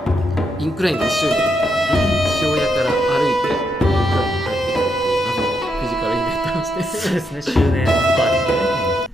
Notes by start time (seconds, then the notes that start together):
0.06 frame drum, darbuka dum
0.37 darbuka tek, frame drum
0.94 E5
1.00 D#5, darbuka tek, frame drum
1.31 E5, darbuka ka
1.39 D#5
1.46 E5, darbuka ka
1.62 E5, darbuka tek, frame drum
1.93 D#5, frame drum, darbuka dum
2.25 darbuka tek, frame drum
2.42 D#5
2.57 C5
2.88 B4, darbuka tek, frame drum
3.19 darbuka ka
3.35 darbuka ka
3.44 A4
3.50 darbuka tek, frame drum
3.81 G4, frame drum, darbuka dum
4.12 darbuka tek, frame drum
4.46 C5
4.69 C5
4.75 B4, darbuka tek, frame drum
5.07 darbuka ka
5.23 darbuka ka
5.38 darbuka tek, frame drum
5.62 F#4
5.68 E4
7.56 frame drum, darbuka dum
7.87 E5, darbuka tek, frame drum
7.95 E5
8.04 E5
8.10 E5
8.17 C5 E5
8.26 E5
8.33 E5
8.47 B4, darbuka tek, frame drum
8.81 darbuka ka
8.96 darbuka ka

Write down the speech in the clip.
インクラインの1周年の時にね 塩屋から歩いてインクラインに帰ってくるっていう謎のフィジカルイベントをして、そうですね。周年パーティーでね。うん、